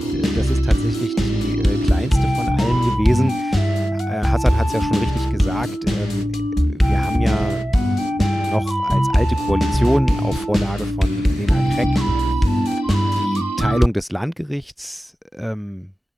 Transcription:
0.00 2.08 C4 medium
0.00 0.27 D4 medium
0.00 2.08 E4 medium
0.00 2.09 F#4 medium
0.00 closed hi-hat soft
0.13 0.32 D2 medium
0.24 snare loud
0.24 closed hi-hat medium
0.36 0.64 C2 medium
0.47 0.60 E4 medium
0.47 closed hi-hat soft
0.71 0.90 A1 medium
0.71 0.84 D4 medium
0.71 kick medium
0.71 closed hi-hat medium
0.94 1.20 E4 medium
0.94 closed hi-hat medium
1.17 1.75 A1 medium
1.17 snare loud
1.17 closed hi-hat medium
1.41 1.54 D4 medium
1.41 closed hi-hat medium
1.65 1.91 D4 medium
1.65 kick medium
1.65 closed hi-hat medium
1.88 1.98 D2 medium
1.88 kick medium
1.88 closed hi-hat medium
2.11 2.31 C2 medium
2.11 2.25 E4 medium
2.11 2.16 A5 medium
2.11 kick medium
2.11 closed hi-hat medium
2.15 2.55 G5 medium
2.35 2.48 D4 medium
2.35 closed hi-hat medium
2.47 2.66 C2 medium
2.58 2.85 E4 medium
2.58 3.02 B5 medium
2.58 snare loud
2.58 closed hi-hat medium
2.71 2.99 B1 medium
2.82 snare soft
2.82 closed hi-hat medium
3.05 3.25 G2 medium
3.05 3.19 B3 medium
3.05 3.30 A5 medium
3.05 kick medium
3.05 closed hi-hat medium
3.28 3.43 D4 medium
3.28 3.55 G5 medium
3.28 closed hi-hat medium
3.53 4.10 G2 medium
3.53 3.66 E4 medium
3.53 3.58 F#5 medium
3.53 snare loud
3.53 closed hi-hat medium
3.57 4.01 E5 medium
3.76 4.02 E4 medium
3.76 closed hi-hat soft
3.99 4.22 F#5 medium
3.99 closed hi-hat medium
4.22 4.32 C2 medium
4.22 4.49 E4 medium
4.22 4.37 G5 medium
4.22 snare soft
4.22 closed hi-hat medium
4.35 5.29 A5 medium
4.46 4.65 D2 medium
4.46 kick medium
4.46 closed hi-hat medium
4.70 4.96 D4 medium
4.70 closed hi-hat medium
4.81 5.01 D2 medium
4.93 snare loud
4.93 closed hi-hat medium
5.06 5.34 C2 medium
5.16 5.29 E4 medium
5.16 closed hi-hat medium
5.40 5.59 A1 medium
5.40 5.53 D4 medium
5.40 kick medium
5.40 closed hi-hat medium
5.63 5.90 E4 medium
5.63 closed hi-hat medium
5.86 6.44 A1 medium
5.86 snare medium
5.86 closed hi-hat medium
6.10 6.23 D4 medium
6.10 closed hi-hat medium
6.34 6.60 D4 medium
6.34 closed hi-hat medium
6.57 6.66 D2 medium
6.57 closed hi-hat medium
6.80 6.99 C2 medium
6.80 6.94 E4 medium
6.80 7.24 G5 medium
6.80 kick medium
6.80 closed hi-hat medium
7.03 7.17 D4 medium
7.03 closed hi-hat medium
7.15 7.34 C2 medium
7.26 7.54 E4 medium
7.26 7.76 E5 medium
7.26 snare loud
7.26 closed hi-hat medium
7.38 7.67 B1 medium
7.50 closed hi-hat soft
7.73 7.93 G2 medium
7.73 7.87 B3 medium
7.73 8.00 F#5 medium
7.73 kick medium
7.73 closed hi-hat medium
7.97 8.11 D4 medium
7.97 8.19 G5 medium
7.97 closed hi-hat medium
8.19 8.77 G2 medium
8.19 8.35 E4 medium
8.19 8.64 G5 medium
8.19 snare loud
8.19 closed hi-hat medium
8.44 8.71 E4 medium
8.44 closed hi-hat medium
8.66 8.71 C#6 medium
8.66 closed hi-hat medium
8.70 9.14 B5 medium
8.90 9.00 C2 medium
8.90 9.17 E4 medium
8.90 closed hi-hat medium
9.13 9.33 D2 medium
9.13 10.54 A5 medium
9.13 kick loud
9.13 closed hi-hat medium
9.37 9.63 D4 medium
9.37 closed hi-hat medium
9.48 9.68 D2 medium
9.61 snare loud
9.61 closed hi-hat medium
9.72 10.01 C2 medium
9.85 9.98 E4 medium
9.85 snare soft
9.85 closed hi-hat medium
10.07 10.27 A1 medium
10.07 10.20 D4 medium
10.07 kick medium
10.07 closed hi-hat medium
10.30 10.57 E4 medium
10.30 snare soft
10.30 closed hi-hat medium
10.54 11.12 A1 medium
10.54 snare loud
10.54 closed hi-hat medium
10.78 10.91 D4 medium
10.78 closed hi-hat medium
11.01 11.28 D4 medium
11.01 kick loud
11.01 closed hi-hat medium
11.25 11.34 D2 medium
11.25 kick medium
11.25 closed hi-hat medium
11.47 11.68 C2 medium
11.47 13.78 B3 medium
11.47 13.78 D4 medium
11.47 11.61 E4 medium
11.47 13.78 E4 medium
11.47 11.55 A5 medium
11.47 kick medium
11.47 closed hi-hat medium
11.54 11.99 G5 medium
11.71 11.85 D4 medium
11.71 closed hi-hat medium
11.83 12.02 C2 medium
11.95 12.21 E4 medium
11.95 12.02 C#6 medium
11.95 snare loud
11.95 closed hi-hat medium
12.01 12.44 B5 medium
12.07 12.35 B1 medium
12.19 closed hi-hat soft
12.42 12.61 G2 medium
12.42 12.55 B3 medium
12.42 12.48 B5 medium
12.42 kick medium
12.42 closed hi-hat medium
12.47 12.68 A5 medium
12.65 12.78 D4 medium
12.65 12.82 G5 medium
12.65 closed hi-hat medium
12.84 12.92 C6 medium
12.89 13.46 G2 medium
12.89 13.02 E4 medium
12.89 12.95 C#6 medium
12.89 snare loud
12.89 closed hi-hat medium
12.94 13.38 B5 medium
13.12 closed hi-hat medium
13.35 13.42 D6 medium
13.35 closed hi-hat medium
13.41 13.62 C6 medium
13.58 13.68 C2 medium
13.58 13.84 E4 medium
13.58 13.73 E6 medium
13.58 closed hi-hat medium
13.71 13.86 D6 medium
13.82 13.86 D2 medium
13.82 13.86 C4 medium
13.82 kick medium
13.82 closed hi-hat medium

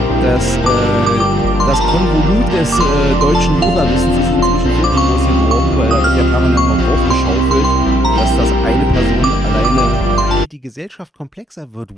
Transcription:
0.00 0.64 C3 medium
0.00 0.65 G3 medium
0.00 1.71 G3 medium
0.00 0.40 A#3 medium
0.00 0.13 C4 medium
0.00 0.38 E4 medium
0.00 0.62 E4 medium
0.00 0.36 G4 medium
0.00 0.64 G4 medium
0.00 2.74 A#4 medium
0.00 0.62 C5 medium
0.00 0.35 G5 medium
0.00 2.74 G5 medium
0.10 0.36 A#1 medium
0.10 0.24 D4 medium
0.24 0.69 E4 soft
0.36 0.63 F1 medium
0.36 2.51 A#3 medium
0.36 0.65 E4 medium
0.36 0.64 G4 medium
0.41 0.65 A#3 soft
0.62 1.40 G1 loud
0.62 1.70 G2 medium
0.62 2.78 G2 medium
0.62 2.82 D3 medium
0.62 1.70 F3 medium
0.62 2.75 F4 medium
0.62 1.16 G4 medium
0.62 4.88 D5 medium
0.62 1.91 A5 medium
0.66 1.71 A#3 medium
0.66 1.73 D4 medium
0.66 1.74 G4 medium
0.66 1.05 D6 loud
0.91 1.44 D4 medium
1.06 1.18 D6 medium
1.17 1.97 G4 medium
1.17 2.45 G5 medium
1.17 1.60 D6 medium
1.44 2.47 G1 medium
1.44 2.24 D4 medium
1.60 1.73 C6 medium
1.71 2.53 F3 medium
1.71 2.78 F3 medium
1.71 2.52 A#3 medium
1.71 2.51 D4 medium
1.71 1.79 A5 medium
1.75 2.49 G4 medium
1.81 1.87 A#5 medium
1.88 2.49 A5 medium
1.98 2.78 G4 medium
2.25 3.05 D4 medium
2.50 2.77 G1 medium
2.50 2.84 A#3 medium
2.50 2.79 A#3 soft
2.50 2.78 D4 soft
2.50 2.77 G4 soft
2.55 2.75 F3 soft
2.72 2.79 D6 medium
2.76 3.54 F1 loud
2.76 3.83 F3 medium
2.76 4.96 F3 medium
2.76 9.17 C4 medium
2.76 3.85 C4 medium
2.76 7.03 F4 medium
2.76 3.31 A4 medium
2.76 4.91 A5 medium
2.80 3.85 D4 medium
2.80 3.87 A4 medium
2.80 3.20 C6 medium
3.06 3.58 D4 medium
3.21 3.33 C6 medium
3.33 4.12 A4 medium
3.33 3.58 A5 medium
3.58 4.34 E1 medium
3.58 4.38 D4 medium
3.62 4.43 F5 medium
3.83 4.92 F3 medium
3.83 4.68 C4 medium
3.83 4.65 C4 medium
3.83 4.66 D4 medium
3.88 4.63 A4 medium
4.13 4.26 G4 medium
4.26 4.93 A4 medium
4.38 4.64 E1 medium
4.38 4.98 D4 medium
4.42 4.82 C6 medium
4.64 4.91 A#1 medium
4.64 6.79 C4 medium
4.64 4.93 D4 soft
4.64 4.92 A4 soft
4.69 4.93 C4 soft
4.84 4.95 D6 medium
4.90 5.69 C#2 loud
4.90 5.98 C#3 medium
4.90 7.05 C#3 medium
4.90 5.97 F3 medium
4.90 5.46 G4 medium
4.90 7.05 D#5 medium
4.90 6.20 F5 medium
4.90 10.46 G5 medium
4.94 6.00 C4 medium
4.94 6.00 F4 medium
4.94 6.03 G4 medium
4.94 5.50 C#6 loud
5.19 5.72 F4 medium
5.46 6.25 G4 medium
5.51 5.90 C#6 medium
5.72 6.76 C#2 medium
5.72 6.51 F4 medium
5.91 6.02 D#6 medium
5.98 6.79 F3 medium
5.98 7.12 F3 medium
5.98 6.82 C4 medium
5.98 6.80 F4 medium
6.03 6.78 G4 medium
6.03 6.57 F6 loud
6.26 7.06 G4 medium
6.52 7.12 F4 medium
6.57 6.93 C#6 loud
6.79 7.05 A#1 loud
6.79 8.94 C4 medium
6.79 7.07 F4 soft
6.79 7.06 G4 soft
6.83 7.08 C4 soft
7.05 7.83 C2 loud
7.05 8.13 C3 medium
7.05 9.21 C3 medium
7.05 8.12 G3 medium
7.05 8.14 A#3 medium
7.05 9.19 E4 medium
7.05 7.60 G4 medium
7.05 9.19 A#4 medium
7.10 8.15 E4 medium
7.10 8.16 G4 medium
7.10 7.50 C6 medium
7.34 7.85 E4 medium
7.51 7.63 C6 medium
7.60 8.39 G4 medium
7.64 8.04 C6 medium
7.86 8.63 A#1 medium
7.86 8.66 E4 medium
8.05 8.16 A#5 medium
8.12 9.22 G3 medium
8.12 10.27 G3 medium
8.12 8.97 A#3 medium
8.12 8.95 E4 medium
8.17 8.93 G4 medium
8.17 8.92 G5 medium
8.40 9.21 G4 medium
8.67 8.93 A#1 loud
8.67 9.26 E4 medium
8.94 9.20 F1 medium
8.94 10.46 A#3 medium
8.94 9.22 E4 medium
8.94 9.21 G4 medium
8.98 9.22 A#3 soft
9.19 9.97 G1 loud
9.19 10.27 G2 medium
9.19 10.46 G2 medium
9.19 10.28 D3 medium
9.19 10.25 F3 medium
9.19 10.46 F4 medium
9.19 9.73 G4 medium
9.19 10.46 A#4 medium
9.19 10.46 D5 medium
9.24 10.28 A#3 medium
9.24 10.29 D4 medium
9.24 10.31 G4 medium
9.24 9.63 D6 loud
9.47 10.00 D4 medium
9.65 9.76 D6 medium
9.74 10.46 G4 medium
9.74 10.46 E5 medium
9.78 10.18 D6 loud
9.93 10.46 G5 medium
10.00 10.46 G1 medium
10.00 10.46 D4 medium
10.18 10.30 C6 medium
10.27 10.46 F3 medium
10.27 10.46 A#3 medium
10.27 10.46 D4 medium
10.31 10.46 G4 medium
10.31 10.46 A5 medium

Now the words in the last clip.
das, äh, das Konvolut des äh, deutschen Jurawissens ist inzwischen so groß geworden, weil da wird ja permanent noch drauf geschaufelt, dass das eine Person alleine. Ja, weil die Gesellschaft komplexer wird.